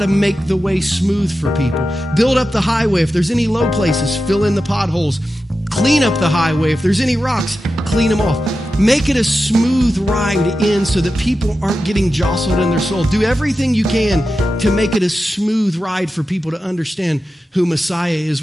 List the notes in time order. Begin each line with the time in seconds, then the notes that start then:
Already playing: A#3 D#4 G4 A#4
0.11 D2
0.38 D#2
0.65 D2
0.91 F2
1.18 E2
1.45 D#2 A#3 D#4 G4 A#4
1.72 A#3 D#4 G4 A#4
2.26 C2
2.54 D2
2.80 D#2
3.34 A1
3.60 G#1 C4 D#4 G#4 C5
3.87 C4 D#4 G#4 C5
4.42 G1
4.69 G#1
4.96 G1
5.23 A#1
5.50 A1
5.76 G#1 C4 D#4 G#4 C5
6.02 C4 D#4 G#4 C5
6.57 F1
6.84 G1
7.11 G#1
7.39 snare
7.65 E2, mid tom
7.78 floor tom
7.92 D#2 A#3 D#4 G4 A#4, kick, closed hi-hat
8.19 A#3 D#4 G4 C5, kick, closed hi-hat
8.46 snare, closed hi-hat
8.73 D2, kick, closed hi-hat
9.00 D#2, kick, closed hi-hat
9.27 D2, closed hi-hat
9.53 F2, snare, closed hi-hat
9.81 E2, kick, closed hi-hat
10.07 D#2 A#3 D#4 G4 A#4, kick, closed hi-hat
10.34 A#3 D#4 G4 A#4, closed hi-hat
10.62 snare, closed hi-hat
10.76 snare
10.88 C2, kick, closed hi-hat
11.03 snare
11.15 D2, kick, closed hi-hat
11.42 D#2, kick, closed hi-hat
11.68 snare, closed hi-hat
11.96 A1, kick, closed hi-hat
12.22 G#1 C4 D#4 G#4 C5, kick, closed hi-hat
12.50 C4 D#4 G#4 A#4, kick, closed hi-hat
12.58 C5
12.77 snare, closed hi-hat
13.04 G1, kick, closed hi-hat
13.31 G#1, kick, closed hi-hat
13.57 G1, closed hi-hat
13.84 C2 G4 D#5, snare, closed hi-hat
14.12 B1 G#4 F5, kick, closed hi-hat
14.26 G4 D#5
14.38 A#1 A#3 D4 F4 A#4, kick, closed hi-hat
14.65 A#3 D4 F4 A#4, kick, closed hi-hat
14.93 snare, closed hi-hat